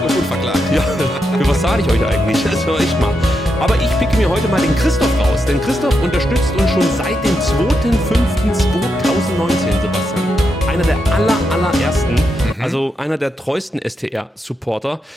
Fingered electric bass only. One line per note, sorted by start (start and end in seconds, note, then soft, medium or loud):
0.21 0.47 F#2 medium
0.55 0.80 F#2 medium
0.88 1.05 F#2 medium
1.22 1.39 F#3 medium
1.45 1.62 E2 medium
1.78 2.04 E2 medium
2.11 2.29 G#2 medium
2.45 2.71 E2 medium
2.78 3.04 E2 medium
3.12 3.30 E2 medium
3.46 3.63 E3 medium
3.68 3.85 B1 medium
4.01 4.27 B1 medium
4.35 4.52 D#2 medium
4.68 4.94 B1 medium
5.01 5.27 B1 medium
5.36 5.53 B1 medium
5.69 5.86 B2 medium
5.91 6.09 C#2 medium
6.25 6.51 C#2 medium
6.59 6.76 F#2 medium
6.91 7.17 C#2 medium
7.26 7.52 C#2 medium
7.58 7.76 C#2 medium
7.92 8.10 C#2 medium
8.15 8.32 F#2 medium
8.49 8.75 F#2 medium
8.82 8.99 B2 medium
9.16 9.41 F#2 medium
9.49 9.75 F#2 medium
9.84 10.01 F#2 medium
10.16 10.34 F#3 loud
10.39 10.56 E2 medium
10.73 10.99 E2 medium
11.06 11.23 G#2 medium
11.40 11.66 E2 medium
11.74 11.99 E2 medium
12.07 12.24 E2 medium
12.40 12.53 C#2 medium